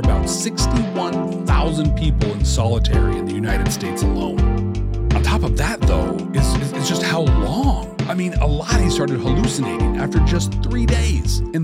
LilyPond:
<<
  \new Staff \with { instrumentName = "Clean electric guitar" } { \time 4/4 \key d \minor \tempo 4 = 83 <c' e' f' g'>8 r16 <c' e' f' g'>16 r16 <c' e' f' g'>16 r8 <c' e' f' g'>16 r4. r16 | <bes f' g'>8 r16 <bes f' g'>16 r16 <bes f' g'>16 r8 <bes f' g'>16 r4. r16 | <c' e' f' g'>8 r16 <c' e' f' g'>16 r16 <c' e' f' g'>16 r8 <c' e' f' a'>16 r4. r16 | <bes f' g'>8 r16 <bes f' g'>16 r16 <bes f' g'>16 r8 <bes f' g'>16 r4. r16 | }
  \new Staff \with { instrumentName = "FM electric piano" } { \time 4/4 \key d \minor <f g c' a' e''>4. <f g c' a' e''>2~ <f g c' a' e''>8 | <g bes d' f' a'>4. <g bes d' f' a'>2~ <g bes d' f' a'>8 | <f g c' a' e''>4. <f g c' a' e''>2~ <f g c' a' e''>8 | <g bes d' f' a'>4. <g bes d' f' a''>2~ <g bes d' f' a''>8 | }
  \new Staff \with { instrumentName = "Fretless electric bass" } { \clef bass \time 4/4 \key d \minor d,16 r8 a,,16 r4. a,,16 a,,16 r16 c,16 g,16 a,,16 | g,16 r8 g,,16 r4 g,8 g,,8 d,8 g,,16 r16 | d,16 r8 a,,16 r2 r8 a,,16 r16 | g,16 r8 g,,16 r4 g,8 g,,8 d,8 g,,16 r16 | }
  \new DrumStaff \with { instrumentName = "Drums" } \drummode { \time 4/4 <hh bd>16 hh16 hh16 <hh sn>16 <hh sn>16 hh16 hh16 hh16 <hh bd>16 hh16 <hh bd>16 hh16 <hh sn>16 hh16 hh8 | <hh bd>16 hh16 hh16 hh16 <hh sn>16 hh16 <hh bd sn>16 hh16 <hh bd>16 hh16 hh16 hh16 <hh sn>16 hh16 hh8 | <hh bd>16 hh16 hh16 <hh sn>16 <hh sn>16 hh16 hh16 hh16 <hh bd>16 hh16 <hh bd>16 hh16 <hh sn>16 hh16 hh8 | <hh bd>16 hh16 hh16 hh16 <hh sn>16 hh16 <hh bd sn>16 hh16 <hh bd>16 hh16 hh16 hh16 <hh sn>16 hh16 hh8 | }
>>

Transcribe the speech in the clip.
about 61,000 people in solitary in the United States alone. On top of that, though, is, is, is, just how long. I mean, Alati started hallucinating after just three days. And